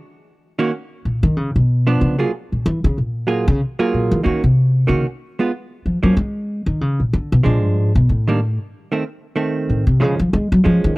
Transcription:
0.59 D#3 A#3 C#4 F#4
1.05 A#2
1.23 D#3
1.37 C#3
1.56 B2
1.87 F3 B3 D4
2.01 C#3
2.18 F#3 A#3 F4 G#4
2.52 A#2
2.66 E3
2.84 C#3
2.98 A#2
3.27 F#3 A#3 F4 G#4
3.48 C#3
3.79 F#3 A#3 F4 G#4
3.94 A#2
4.11 E3
4.23 D#3 A#3 C#4 F#4
4.44 C3
4.87 C#3 D#3 A#3 C#4 F#4
5.39 G#3 B3 F4
5.86 F3
6.03 F3 F#3 A#3 C#4
6.17 G#3
6.66 D#3
6.81 C#3
7.00 A#2
7.13 D3
7.32 B2
7.43 A#2 F3 G#3 D4
7.64 G2
7.78 G#2
7.95 B2
8.09 A2
8.28 D#3 G3 A#3 D4
8.92 D#3 A3 C4
9.36 D#3 A3 C4
9.69 A2
9.87 C3
10.00 C#3 F3 G#3 C#4
10.19 F3
10.33 G#3
10.52 F#3
10.64 F3 G#3 C#4
10.84 D#3

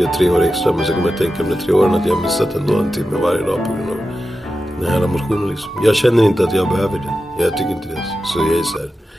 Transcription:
0.04 D2 D3 D5 F#5 A5
0.34 F#5
0.48 F#3 C4 D4 F#5
0.63 A5
0.78 B4 D5 G5
0.92 G1 G2
1.38 G3 B3 D4
1.73 F#5
1.81 G#1 G#2 D5 F5 G#5
2.10 B5
2.23 F3 B3 D4 G#4 B4 E5
2.67 G#1 G#2 G#4 B4 D5
3.13 F3 B3 D4 F4 G#4 B4
3.42 C#5
3.50 D5
3.55 A1 A2 E4 A4 C#5
3.98 B1 B2
4.43 D2 D3
4.87 C#2 C#3 A5
5.30 D3 D6
5.63 C#6
5.76 F#3 A3 D4 B5
6.19 A2 A5
6.47 F#5
6.64 C#2 C#3 A5
7.07 D3 A5
7.39 G5
7.52 A3 C4 D4 F#5
7.96 G2 G5
8.10 A5
8.23 B5
8.31 C#6
8.38 G3 B3 D4 B5
8.66 C#6

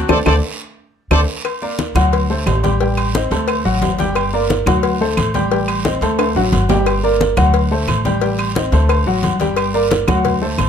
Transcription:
0.09 D2 A4 C5 D5, high bongo, high conga, high timbale, long guiro, claves
0.26 D2 A4 C5 D5, high bongo, high conga, high timbale, long guiro, claves
1.11 D2 A4 C5 D5, high bongo, high conga, high timbale, long guiro, claves
1.45 cowbell, high conga, low agogo, long guiro, claves
1.62 A#3 A#4 D5, high conga, low agogo
1.79 cowbell, high conga, short guiro
1.95 D2 F#3 F#4 F#5, cowbell, high conga, low conga, low agogo, short guiro, claves
2.13 cowbell, high conga, low agogo, long guiro
2.30 A3 A4 C5, high conga
2.46 A1, cowbell, high conga, low timbale, low agogo, short guiro, claves
2.63 G3 G4 G5, cowbell, high conga, low agogo, short guiro
2.81 G3 G4 G5, cowbell, high conga, long guiro
2.97 cowbell, high conga, low agogo, claves
3.15 C4 C5 D#5, cowbell, high conga, short guiro
3.31 D2 A3 A4 C5, cowbell, high conga, low agogo, short guiro
3.48 cowbell, high conga, low agogo, long guiro, claves
3.65 A1 F#3 F#4 F#5, high conga
3.82 G1, cowbell, high conga, low timbale, low agogo, short guiro
3.99 G3 G4 G5, cowbell, high conga, short guiro
4.15 cowbell, high conga, low agogo, long guiro, claves
4.33 A#3 A#4 D5, high conga, low agogo
4.50 cowbell, high conga, short guiro
4.66 D2 F#3 F#4 F#5, cowbell, high conga, low conga, low agogo, short guiro, claves
4.83 cowbell, high conga, low agogo, long guiro
5.00 A3 A4 C5, high conga
5.17 A1, cowbell, high conga, low agogo, short guiro, claves
5.34 G3 G4 G5, cowbell, high conga, low agogo, short guiro
5.51 G3 G4 G5, cowbell, high conga, long guiro
5.68 cowbell, high conga, low agogo, claves
5.85 C4 C5 D#5, cowbell, high conga, short guiro
6.01 D2 A3 A4 C5, cowbell, high conga, low agogo, short guiro
6.19 cowbell, high conga, high timbale, low agogo, long guiro, claves
6.35 A1 F#3 F#4 F#5, high conga, high timbale
6.52 G1, cowbell, high conga, low agogo, short guiro
6.69 G3 G4 G5, cowbell, high conga, low timbale, short guiro
6.86 cowbell, high conga, low agogo, long guiro, claves
7.03 A#3 A#4 D5, high conga, low agogo
7.20 cowbell, high conga, short guiro
7.37 D2 F#3 F#4 F#5, cowbell, high conga, low conga, low agogo, short guiro, claves
7.54 cowbell, low agogo, long guiro
7.71 A3 A4 C5, high conga
7.87 A1, cowbell, high conga, low agogo, short guiro, claves
8.05 G3 G4 G5, cowbell, high conga, low agogo, short guiro
8.21 G3 G4 G5, cowbell, high conga, long guiro
8.39 cowbell, high conga, low agogo, claves
8.55 C4 C5 D#5, cowbell, high conga, short guiro
8.72 D2 A3 A4 C5, cowbell, low agogo, short guiro
8.89 cowbell, high conga, low agogo, long guiro, claves
9.06 A1 F#3 F#4 F#5, high conga
9.23 G1, cowbell, high conga, low agogo, short guiro
9.40 G3 G4 G5, cowbell, high conga, short guiro
9.56 cowbell, high conga, low agogo, long guiro, claves
9.74 A#3 A#4 D5, high conga, low agogo
9.91 cowbell, high conga, short guiro
10.08 D2 F#3 F#4 F#5, cowbell, high conga, low conga, low agogo, short guiro, claves
10.25 cowbell, high conga, low conga, low agogo, long guiro
10.42 A3 A4 C5, high conga
10.58 A1, cowbell, high conga, low agogo, short guiro, claves

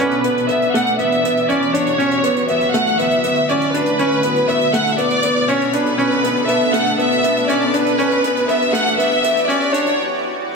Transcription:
Already playing: B3 B4
0.00 E3 C#4 F#4 G4 D5
0.11 closed hi-hat
0.24 B3, closed hi-hat
0.37 closed hi-hat
0.48 B3 E5, closed hi-hat
0.62 closed hi-hat
0.74 A3 F#5, closed hi-hat
0.86 closed hi-hat
0.99 B3 E5, closed hi-hat
1.12 closed hi-hat
1.23 B3, closed hi-hat
1.37 closed hi-hat
1.49 C#4 D5, closed hi-hat
1.62 closed hi-hat
1.73 D4 C#5, closed hi-hat
1.86 closed hi-hat
1.98 D3 A3 C#4 E4, closed hi-hat
2.11 closed hi-hat
2.23 B3, closed hi-hat
2.36 closed hi-hat
2.48 B3 E5, closed hi-hat
2.61 closed hi-hat
2.73 A3 F#5, closed hi-hat
2.86 closed hi-hat
2.99 B3 E5, closed hi-hat
3.11 closed hi-hat
3.23 B3, closed hi-hat
3.35 closed hi-hat
3.49 C#4 D5, closed hi-hat
3.61 closed hi-hat
3.73 D4 B4, closed hi-hat
3.86 closed hi-hat
3.99 B2 B3 C#4 D4 A4, closed hi-hat
4.12 closed hi-hat
4.23 B3, closed hi-hat
4.36 closed hi-hat
4.48 B3 E5, closed hi-hat
4.61 closed hi-hat
4.73 A3 F#5, closed hi-hat
4.87 closed hi-hat
4.91 E5
4.98 B3 D5, closed hi-hat
5.10 closed hi-hat
5.23 B3, closed hi-hat
5.36 closed hi-hat
5.48 C#4 C#5, closed hi-hat
5.61 closed hi-hat
5.73 D4 B4, closed hi-hat
5.86 closed hi-hat
5.98 C#4, closed hi-hat
6.12 closed hi-hat
6.24 B3, closed hi-hat
6.36 closed hi-hat
6.48 B3 E5, closed hi-hat
6.61 closed hi-hat
6.73 A3 F#5, closed hi-hat
6.86 closed hi-hat
6.98 B3 E5, closed hi-hat
7.12 closed hi-hat
7.23 B3, closed hi-hat
7.37 closed hi-hat
7.48 C#4 D5, closed hi-hat
7.61 closed hi-hat
7.73 D4 B4, closed hi-hat
7.86 closed hi-hat
7.97 E3 B3 C#4 F#4 G4 D5, closed hi-hat
8.11 closed hi-hat
8.24 B3, closed hi-hat
8.37 closed hi-hat
8.48 B3 E5, closed hi-hat
8.62 closed hi-hat
8.73 A3 F#5, closed hi-hat
8.87 closed hi-hat
8.98 B3 E5, closed hi-hat
9.11 closed hi-hat
9.23 B3, closed hi-hat
9.37 closed hi-hat
9.48 C#4 D5, closed hi-hat
9.61 closed hi-hat
9.72 D4 C#5, closed hi-hat
9.86 closed hi-hat
9.98 D3 A3 E4 C#5

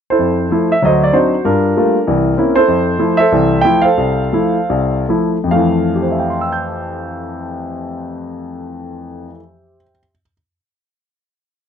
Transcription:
0.10 E4 A4 C5
0.19 F2
0.50 F3 A3 E4
0.72 E5
0.82 D2 F#3 F#4 D#5
0.86 C5
1.03 D5
1.13 F#3 C4 D4 D#4 F#4 C5
1.45 G2 D4 F4 A#4
1.77 G3 A3 A#3 F4
2.07 C2 E3
2.37 A#3 C4 C#4 E4
2.56 E4 A4 C5
2.68 F2
2.99 F3 A3 E4
3.17 A4 C5 E5
3.32 C2 E3
3.61 F3 A3 E4 G5
3.82 A4 C5 F5
3.97 C2
4.33 F3 A3 E4
4.69 C2
5.09 F3 A3 E4
5.44 F2 F3
5.51 A3 F5
5.56 E3
5.96 G4
6.02 C5
6.11 E5
6.19 G5
6.30 C6
6.41 E6
6.52 G6

